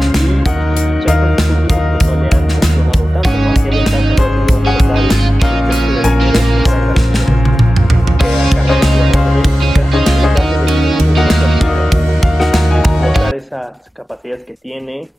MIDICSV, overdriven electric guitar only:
0, 0, Header, 1, 2, 480
1, 0, Start_track
1, 0, Tempo, 619835
1, 592, Time_signature, 4, 2, 24, 8
1, 10309, End_track
2, 0, Start_track
2, 0, Title_t, "Overdriven electric guitar"
2, 0, Program_c, 0, 29
2, 2513, Note_on_c, 0, 61, 82
2, 2742, Note_off_c, 0, 61, 0
2, 2889, Note_on_c, 0, 63, 81
2, 3214, Note_off_c, 0, 63, 0
2, 3610, Note_on_c, 0, 61, 71
2, 3711, Note_off_c, 0, 61, 0
2, 3851, Note_on_c, 0, 63, 60
2, 3951, Note_off_c, 0, 63, 0
2, 3954, Note_on_c, 0, 65, 81
2, 4083, Note_off_c, 0, 65, 0
2, 4194, Note_on_c, 0, 63, 75
2, 4323, Note_off_c, 0, 63, 0
2, 4428, Note_on_c, 0, 61, 91
2, 4660, Note_off_c, 0, 61, 0
2, 4809, Note_on_c, 0, 58, 81
2, 5135, Note_off_c, 0, 58, 0
2, 6356, Note_on_c, 0, 61, 97
2, 6584, Note_off_c, 0, 61, 0
2, 6731, Note_on_c, 0, 63, 77
2, 7055, Note_off_c, 0, 63, 0
2, 7449, Note_on_c, 0, 61, 68
2, 7549, Note_off_c, 0, 61, 0
2, 7688, Note_on_c, 0, 63, 69
2, 7789, Note_off_c, 0, 63, 0
2, 7791, Note_on_c, 0, 65, 84
2, 7920, Note_off_c, 0, 65, 0
2, 8031, Note_on_c, 0, 63, 79
2, 8160, Note_off_c, 0, 63, 0
2, 8272, Note_on_c, 0, 61, 100
2, 8501, Note_off_c, 0, 61, 0
2, 8648, Note_on_c, 0, 58, 75
2, 8972, Note_off_c, 0, 58, 0
2, 10187, Note_on_c, 0, 61, 91
2, 10309, Note_off_c, 0, 61, 0
2, 10309, End_track
0, 0, End_of_file